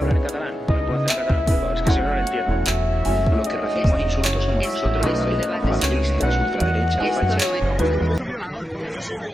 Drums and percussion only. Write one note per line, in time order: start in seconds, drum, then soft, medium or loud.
0.11 kick medium
0.29 closed hi-hat medium
0.68 kick medium
1.08 clap loud
1.08 closed hi-hat medium
1.29 kick medium
1.47 kick medium
1.47 open hi-hat medium
1.87 kick loud
1.87 closed hi-hat medium
2.27 closed hi-hat medium
2.66 clap loud
2.66 closed hi-hat medium
3.05 open hi-hat medium
3.26 kick medium
3.44 closed hi-hat medium
3.84 kick medium
4.24 clap loud
4.24 closed hi-hat medium
4.63 open hi-hat medium
5.03 closed hi-hat medium
5.43 closed hi-hat medium
5.81 clap loud
5.81 closed hi-hat medium
6.21 closed hi-hat medium
6.60 closed hi-hat medium
7.39 clap loud
7.39 closed hi-hat medium
7.79 closed hi-hat medium